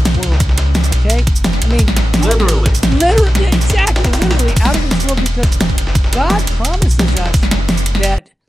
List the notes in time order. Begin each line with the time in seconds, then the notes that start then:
Already playing: B1
0.05 snare, closed hi-hat, ride, cabasa
0.14 kick, ride
0.23 C#2, closed hi-hat, ride
0.32 snare
0.40 kick, closed hi-hat, ride, cabasa
0.49 snare
0.58 snare, closed hi-hat, ride
0.75 snare, closed hi-hat, ride, cabasa
0.84 snare, cabasa
0.92 B1, closed hi-hat, ride, cabasa
1.10 closed hi-hat, ride, cabasa
1.19 ride
1.27 F#1, kick, closed hi-hat, ride
1.36 cabasa
1.44 snare, closed hi-hat, ride, cabasa
1.53 snare, ride
1.62 B1, closed hi-hat, ride
1.71 snare
1.79 A1, kick, closed hi-hat, ride, cabasa
1.88 snare
1.96 snare, closed hi-hat, ride
2.14 snare, closed hi-hat, ride, cabasa
2.23 ride, cabasa
2.31 closed hi-hat, ride, cabasa
2.40 snare
2.49 closed hi-hat, ride, cabasa
2.66 kick, snare, closed hi-hat, ride
2.75 ride, cabasa
2.83 snare, closed hi-hat, ride, cabasa
2.92 kick, ride
3.00 B1, closed hi-hat, ride
3.09 snare
3.18 kick, closed hi-hat, ride, cabasa
3.27 snare
3.35 snare, closed hi-hat, ride
3.52 snare, closed hi-hat, ride, cabasa
3.61 snare, cabasa
3.70 A1, kick, snare, closed hi-hat, ride, cabasa
3.79 ride
3.87 closed hi-hat, ride, cabasa
3.96 snare, ride
4.04 E1, kick, snare, closed hi-hat, ride, cabasa
4.13 snare, ride, cabasa
4.22 B1, snare, closed hi-hat, ride, cabasa
4.31 snare, ride
4.39 closed hi-hat, ride, cabasa
4.48 E1, snare, cabasa
4.56 E1, kick, closed hi-hat, crash, ride, cabasa
4.65 snare
4.74 snare, closed hi-hat, ride
4.91 snare, closed hi-hat, ride, cabasa
5.00 ride, cabasa
5.09 closed hi-hat, ride, cabasa
5.17 snare
5.26 closed hi-hat, ride, cabasa
5.43 kick, snare, closed hi-hat, ride
5.52 ride, cabasa
5.61 snare, closed hi-hat, ride, cabasa
5.69 kick, ride
5.78 F#1, closed hi-hat, ride
5.87 snare
5.95 kick, closed hi-hat, ride, cabasa
6.04 snare
6.13 snare, closed hi-hat, ride
6.30 snare, closed hi-hat, ride, cabasa
6.39 snare, cabasa
6.47 E1, closed hi-hat, ride, cabasa
6.65 closed hi-hat, ride, cabasa
6.74 ride
6.82 B1, kick, closed hi-hat, ride
6.91 cabasa
6.99 snare, closed hi-hat, ride, cabasa
7.08 snare, ride
7.17 E1, closed hi-hat, ride
7.26 snare
7.34 F#1, kick, closed hi-hat, ride, cabasa
7.43 snare
7.51 snare, closed hi-hat, ride
7.69 snare, closed hi-hat, ride, cabasa
7.77 ride, cabasa
7.86 closed hi-hat, ride, cabasa
7.95 snare
8.03 closed hi-hat, ride, cabasa